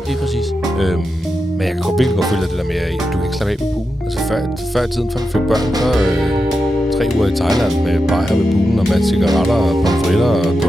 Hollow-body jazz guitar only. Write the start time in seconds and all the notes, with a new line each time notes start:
0.63 D#3 G3 C#4 F4
2.21 F3 A3 D4 G4
2.99 F3 A3 D4 G4
4.17 F3 A3 D4 G4
5.34 D#3 A3
8.08 E3 A#3 D4 G4
9.84 D#3 C#4 F4
10.61 C#3 G#3 B3 E4